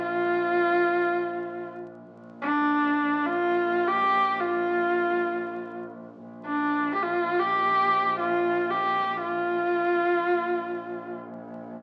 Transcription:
0, 0, Header, 1, 3, 480
1, 0, Start_track
1, 0, Tempo, 500000
1, 11350, End_track
2, 0, Start_track
2, 0, Title_t, "Horsehead fiddle"
2, 0, Program_c, 0, 110
2, 23, Note_on_c, 0, 65, 87
2, 1649, Note_off_c, 0, 65, 0
2, 2320, Note_on_c, 0, 62, 74
2, 3132, Note_on_c, 0, 65, 82
2, 3146, Note_off_c, 0, 62, 0
2, 3719, Note_on_c, 0, 67, 90
2, 3733, Note_off_c, 0, 65, 0
2, 4224, Note_on_c, 0, 65, 82
2, 4239, Note_off_c, 0, 67, 0
2, 5551, Note_off_c, 0, 65, 0
2, 6200, Note_on_c, 0, 62, 77
2, 6635, Note_off_c, 0, 62, 0
2, 6666, Note_on_c, 0, 67, 63
2, 6746, Note_on_c, 0, 65, 79
2, 6760, Note_off_c, 0, 67, 0
2, 7094, Note_on_c, 0, 67, 87
2, 7108, Note_off_c, 0, 65, 0
2, 7858, Note_off_c, 0, 67, 0
2, 7864, Note_on_c, 0, 65, 80
2, 8353, Note_on_c, 0, 67, 82
2, 8367, Note_off_c, 0, 65, 0
2, 8846, Note_off_c, 0, 67, 0
2, 8851, Note_on_c, 0, 65, 81
2, 10737, Note_off_c, 0, 65, 0
2, 11350, End_track
3, 0, Start_track
3, 0, Title_t, "Double bass"
3, 0, Program_c, 1, 43
3, 0, Note_on_c, 1, 34, 58
3, 2029, Note_off_c, 1, 34, 0
3, 2034, Note_on_c, 1, 34, 56
3, 5951, Note_off_c, 1, 34, 0
3, 5957, Note_on_c, 1, 34, 60
3, 9863, Note_off_c, 1, 34, 0
3, 9869, Note_on_c, 1, 34, 60
3, 11350, Note_off_c, 1, 34, 0
3, 11350, End_track
0, 0, End_of_file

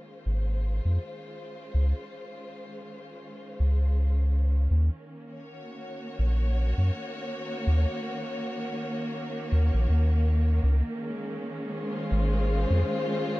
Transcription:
0, 0, Header, 1, 3, 480
1, 0, Start_track
1, 0, Tempo, 740741
1, 1129, Time_signature, 4, 2, 24, 8
1, 8680, End_track
2, 0, Start_track
2, 0, Title_t, "String section"
2, 0, Program_c, 0, 48
2, 0, Note_on_c, 0, 51, 70
2, 0, Note_on_c, 0, 56, 61
2, 0, Note_on_c, 0, 58, 73
2, 0, Note_on_c, 0, 61, 55
2, 0, Note_on_c, 0, 65, 70
2, 0, Note_on_c, 0, 72, 68
2, 761, Note_off_c, 0, 58, 0
2, 3040, Note_off_c, 0, 51, 0
2, 3048, Note_on_c, 0, 51, 67
2, 3049, Note_off_c, 0, 56, 0
2, 3049, Note_off_c, 0, 65, 0
2, 3049, Note_off_c, 0, 72, 0
2, 3255, Note_on_c, 0, 58, 77
2, 3445, Note_on_c, 0, 73, 74
2, 3550, Note_on_c, 0, 66, 63
2, 6888, Note_off_c, 0, 61, 0
2, 6888, Note_off_c, 0, 66, 0
2, 6888, Note_off_c, 0, 73, 0
2, 7084, Note_on_c, 0, 61, 76
2, 7110, Note_on_c, 0, 56, 75
2, 7594, Note_on_c, 0, 72, 60
2, 7599, Note_on_c, 0, 65, 65
2, 8442, Note_off_c, 0, 58, 0
2, 8680, Note_off_c, 0, 51, 0
2, 8680, Note_off_c, 0, 56, 0
2, 8680, Note_off_c, 0, 61, 0
2, 8680, Note_off_c, 0, 65, 0
2, 8680, Note_off_c, 0, 72, 0
2, 8680, End_track
3, 0, Start_track
3, 0, Title_t, "Sub bass"
3, 0, Program_c, 1, 38
3, 167, Note_on_c, 1, 32, 75
3, 523, Note_off_c, 1, 32, 0
3, 550, Note_on_c, 1, 41, 76
3, 637, Note_off_c, 1, 41, 0
3, 1128, Note_on_c, 1, 37, 101
3, 1253, Note_off_c, 1, 37, 0
3, 2331, Note_on_c, 1, 37, 85
3, 3031, Note_off_c, 1, 37, 0
3, 3049, Note_on_c, 1, 39, 97
3, 3173, Note_off_c, 1, 39, 0
3, 4010, Note_on_c, 1, 34, 79
3, 4364, Note_off_c, 1, 34, 0
3, 4391, Note_on_c, 1, 42, 77
3, 4477, Note_off_c, 1, 42, 0
3, 4969, Note_on_c, 1, 39, 94
3, 5094, Note_off_c, 1, 39, 0
3, 6169, Note_on_c, 1, 39, 74
3, 6293, Note_off_c, 1, 39, 0
3, 6310, Note_on_c, 1, 34, 85
3, 6397, Note_off_c, 1, 34, 0
3, 6409, Note_on_c, 1, 39, 83
3, 6870, Note_off_c, 1, 39, 0
3, 6890, Note_on_c, 1, 37, 98
3, 7014, Note_off_c, 1, 37, 0
3, 7849, Note_on_c, 1, 32, 76
3, 8204, Note_off_c, 1, 32, 0
3, 8230, Note_on_c, 1, 41, 78
3, 8317, Note_off_c, 1, 41, 0
3, 8680, End_track
0, 0, End_of_file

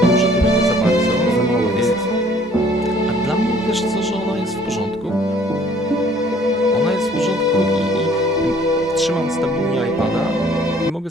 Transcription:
0, 0, Header, 1, 4, 480
1, 0, Start_track
1, 0, Key_signature, 1, "major"
1, 0, Tempo, 841515
1, 10, Time_signature, 6, 3, 24, 8
1, 2890, Tempo, 816327
1, 6320, End_track
2, 0, Start_track
2, 0, Title_t, "Violin section"
2, 0, Program_c, 0, 48
2, 14, Note_on_c, 0, 74, 89
2, 241, Note_off_c, 0, 74, 0
2, 248, Note_on_c, 0, 74, 86
2, 478, Note_off_c, 0, 74, 0
2, 483, Note_on_c, 0, 72, 83
2, 716, Note_off_c, 0, 72, 0
2, 716, Note_on_c, 0, 71, 70
2, 1441, Note_off_c, 0, 71, 0
2, 1449, Note_on_c, 0, 69, 73
2, 2756, Note_off_c, 0, 69, 0
2, 2893, Note_on_c, 0, 71, 72
2, 5754, Note_off_c, 0, 71, 0
2, 5777, Note_on_c, 0, 72, 71
2, 6320, Note_off_c, 0, 72, 0
2, 6320, End_track
3, 0, Start_track
3, 0, Title_t, "Cello"
3, 0, Program_c, 1, 42
3, 15, Note_on_c, 1, 57, 84
3, 722, Note_on_c, 1, 59, 77
3, 731, Note_off_c, 1, 57, 0
3, 957, Note_on_c, 1, 55, 76
3, 966, Note_off_c, 1, 59, 0
3, 1200, Note_on_c, 1, 57, 71
3, 1208, Note_off_c, 1, 55, 0
3, 1442, Note_off_c, 1, 57, 0
3, 1448, Note_on_c, 1, 54, 72
3, 2756, Note_off_c, 1, 54, 0
3, 2891, Note_on_c, 1, 57, 68
3, 4315, Note_off_c, 1, 57, 0
3, 4347, Note_on_c, 1, 52, 68
3, 6320, Note_off_c, 1, 52, 0
3, 6320, End_track
4, 0, Start_track
4, 0, Title_t, "Grand piano"
4, 0, Program_c, 2, 0
4, 0, Control_c, 2, 64, 127
4, 14, Note_on_c, 2, 35, 89
4, 20, Control_c, 2, 64, 0
4, 106, Control_c, 2, 64, 127
4, 247, Note_on_c, 2, 57, 67
4, 484, Note_on_c, 2, 42, 59
4, 625, Note_off_c, 2, 57, 0
4, 722, Note_on_c, 2, 57, 63
4, 865, Note_off_c, 2, 42, 0
4, 1105, Note_off_c, 2, 57, 0
4, 1200, Note_on_c, 2, 57, 52
4, 1422, Note_off_c, 2, 35, 0
4, 1442, Note_off_c, 2, 57, 0
4, 1448, Note_on_c, 2, 38, 72
4, 1454, Control_c, 2, 64, 0
4, 1552, Control_c, 2, 64, 127
4, 1689, Note_on_c, 2, 57, 53
4, 1932, Note_on_c, 2, 45, 47
4, 2078, Note_off_c, 2, 57, 0
4, 2181, Note_on_c, 2, 57, 53
4, 2319, Note_off_c, 2, 45, 0
4, 2420, Note_on_c, 2, 45, 48
4, 2562, Note_off_c, 2, 57, 0
4, 2662, Note_on_c, 2, 57, 48
4, 2800, Note_off_c, 2, 45, 0
4, 2871, Note_off_c, 2, 38, 0
4, 2895, Note_off_c, 2, 57, 0
4, 2902, Control_c, 2, 64, 0
4, 2903, Note_on_c, 2, 43, 72
4, 3008, Control_c, 2, 64, 127
4, 3144, Note_on_c, 2, 50, 53
4, 3383, Note_on_c, 2, 62, 54
4, 3527, Note_off_c, 2, 50, 0
4, 3627, Note_on_c, 2, 71, 55
4, 3765, Note_off_c, 2, 62, 0
4, 3865, Note_on_c, 2, 57, 49
4, 4007, Note_off_c, 2, 71, 0
4, 4105, Note_on_c, 2, 50, 49
4, 4246, Note_off_c, 2, 57, 0
4, 4321, Note_off_c, 2, 43, 0
4, 4342, Note_off_c, 2, 50, 0
4, 4342, Note_on_c, 2, 43, 70
4, 4349, Control_c, 2, 64, 0
4, 4447, Control_c, 2, 64, 127
4, 4583, Note_on_c, 2, 55, 49
4, 4825, Note_on_c, 2, 64, 53
4, 4965, Note_off_c, 2, 55, 0
4, 5066, Note_on_c, 2, 71, 56
4, 5207, Note_off_c, 2, 64, 0
4, 5303, Note_on_c, 2, 59, 51
4, 5447, Note_off_c, 2, 71, 0
4, 5544, Note_on_c, 2, 55, 51
4, 5684, Note_off_c, 2, 59, 0
4, 5755, Note_off_c, 2, 43, 0
4, 5780, Note_off_c, 2, 55, 0
4, 5780, Note_on_c, 2, 33, 71
4, 5789, Control_c, 2, 64, 0
4, 5900, Control_c, 2, 64, 127
4, 6016, Note_on_c, 2, 40, 53
4, 6254, Note_on_c, 2, 64, 54
4, 6320, Note_off_c, 2, 33, 0
4, 6320, Note_off_c, 2, 40, 0
4, 6320, Note_off_c, 2, 64, 0
4, 6320, End_track
0, 0, End_of_file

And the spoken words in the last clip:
wiem, że tobie nie za bardzo. Za małe Y, jest. A dla mnie wiesz co, że ona jest w porządku? Ona jest w porządku i, i trzymam stabilnie iPada i mogę